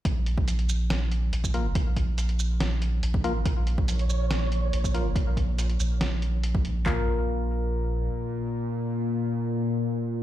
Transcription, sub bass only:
X:1
M:4/4
L:1/8
Q:1/4=141
K:Bbm
V:1 name="Sub bass" clef=bass
B,,,6 B,,,2 | B,,,6 B,,,2 | B,,,6 B,,,2 | B,,,3 B,,,4 B,,, |
B,,,6 z2 | z8 |]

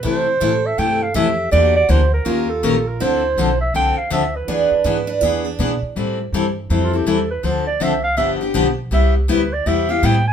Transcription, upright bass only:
X:1
M:4/4
L:1/8
Q:"Swing" 1/4=162
K:Am
V:1 name="Upright bass" clef=bass
C,2 A,,2 G,,2 F,,2 | E,,2 D,,2 ^D,,2 ^A,,,2 | D,,2 B,,,2 C,, z D,,2 | E,, z ^G,,2 E,,2 B,, z |
A,,2 G,,2 F,,2 E,,2 | D,,2 C,,2 G,,,2 B,,,2 | C,,2 D,,2 E,,2 A,,2 |]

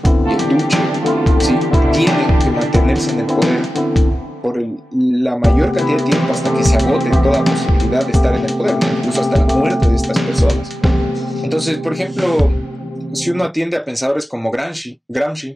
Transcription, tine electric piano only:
X:1
M:4/4
L:1/16
Q:"Swing 16ths" 1/4=89
K:Am
V:1 name="Tine electric piano"
[D,B,CE]6 [D,B,CE]4 [C,D,B,E]6 | [D,B,CE]3 [D,B,CE]2 z [D,B,CE]2 z8 | [C,A,B,G]6 [C,A,B,G]4 [C,A,B,G]6 | [C,A,B,G]3 [C,A,B,G]2 z [C,A,B,G]2 [C,A,B,G]6 z2 |
[C,A,B,G]16 |]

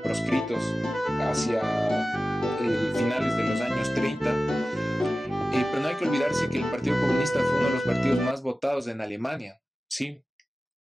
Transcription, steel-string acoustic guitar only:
X:1
M:2/4
L:1/8
Q:"Swing" 1/4=115
K:G
V:1 name="Steel-string acoustic guitar"
z [CEA] z [CEA] | z [A,DF] z [A,DF] | z [B,DG] z [B,DG] | z [A,CE] z [A,CE] |
z [A,DF] z [A,DF] | z [B,DG] z [B,DG] | [K:Em] z [B,EG] z [B,EG] | z [B,EG] z [B,EG] |]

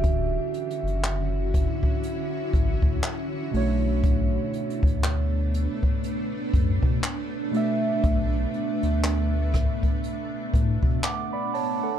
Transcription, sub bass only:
X:1
M:4/4
L:1/16
Q:"Swing 16ths" 1/4=60
K:Bm
V:1 name="Sub bass" clef=bass
D,,,2 z F,,,4 z3 A,,, D,, z2 B,,,2- | B,,,2 z D,,4 z3 F,, B,, z4 | B,,,2 z D,,4 z3 A,, B,, z4 |]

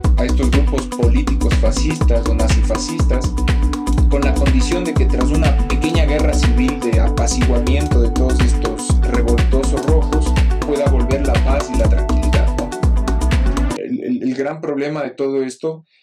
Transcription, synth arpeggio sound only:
X:1
M:4/4
L:1/16
Q:"Swing 16ths" 1/4=122
K:Bm
V:1 name="Synth arpeggio sound"
B, B, B, B, B, B, B, B, B, B, B, B, B, B, B, B, | B, B, B, B, B, B, B, B, B, B, B, B, B, B, B, B, | B, B, B, B, B, B, B, B, B, B, B, B, B, B, B, B, | B, B, B, B, B, B, B, B, B, B, F B, F B, B, F |
F B, B, F B, B, F B, B, F B, B, F B, B, F | B, B, F B, B, F B, B, F B, B, F B, B, F B, | B, F B, B, F B, B, F B, B, F B, B, F B, B, |]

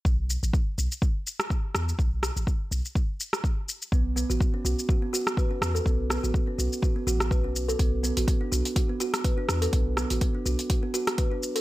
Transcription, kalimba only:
X:1
M:4/4
L:1/16
Q:"Swing 16ths" 1/4=124
K:Bm
V:1 name="Kalimba"
z16 | z16 | B, z B, F z C F z F B, F z B C z A | B, z B, F z C F z F B, F z B C z A |
B, z B, F B, D F z F B, F z B D z A | B, z B, F B, D F z F B, F z B D z A |]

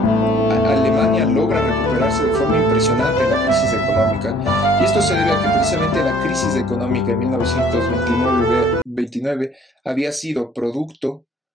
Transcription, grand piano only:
X:1
M:9/8
L:1/8
Q:3/8=122
K:Am
V:1 name="Grand piano" clef=bass
[A,,,A,,] [A,CE] [A,CE] E,, [A,CE] [A,CE] [A,,,A,,] [A,CE] [A,CE] | [K:Ddor] [D,,,D,,] A,, D, [A,,,A,,] A,, D, [A,,,A,,] A,, D, | C,, G,, C, [G,,,G,,] G,, C, [G,,,G,,] G,, C, | [G,,,G,,] D, G, [D,,D,] D, G, [D,,D,] D, G, |
[C,,C,] G, C [G,,G,] G, C [G,,G,] G, C | [E,,,E,,] B,, E, [B,,,B,,] B,, E, [B,,,B,,] B,, E, |]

